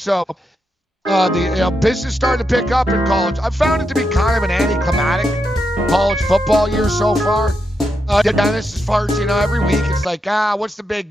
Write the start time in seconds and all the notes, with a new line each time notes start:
1.05 D#4 G4 G#4 C5
1.26 D#3 G#3 C4
1.37 C2
1.58 D#3 A3 C4
2.02 C2
2.23 C#4 F4 G#4 C#5
2.54 G#3 C#4 F4
2.66 C2
2.87 G3 A#3 E4 G4 A#4 C5
3.31 C2
3.63 F2 F3 C4 D#4 G#4, kick, open hi-hat
3.95 G#4, snare, closed hi-hat
4.15 E2, kick, open hi-hat
4.27 C2 A#4, kick, open hi-hat
4.59 F3 C4 D#4 G#4, snare, closed hi-hat
4.81 C5
4.92 A#1 G#3 C#4 F4 C#5, kick, open hi-hat
5.24 snare, closed hi-hat
5.44 B4, open hi-hat
5.55 F1 A#4, kick, open hi-hat
5.77 G#3 C#4 F4
5.89 snare, closed hi-hat
6.10 C#5
6.20 F1 C5, kick, open hi-hat
6.52 G#4, snare, closed hi-hat
6.72 D#3 G#3 C4, open hi-hat
6.84 G#1 F4, kick, open hi-hat
7.15 snare, closed hi-hat
7.20 G#4
7.36 C2, open hi-hat
7.48 F1, kick, open hi-hat
7.80 C2, snare, closed hi-hat
8.12 G#1, kick, open hi-hat
8.33 D#3 G#3 C4
8.44 snare, closed hi-hat
8.64 G#1, open hi-hat
8.76 A#1, kick, open hi-hat
9.09 G#4, snare, closed hi-hat
9.29 open hi-hat
9.40 C#2 A#4, kick, open hi-hat
9.61 G#3 C#4 F4
9.72 snare, closed hi-hat
9.92 C5, open hi-hat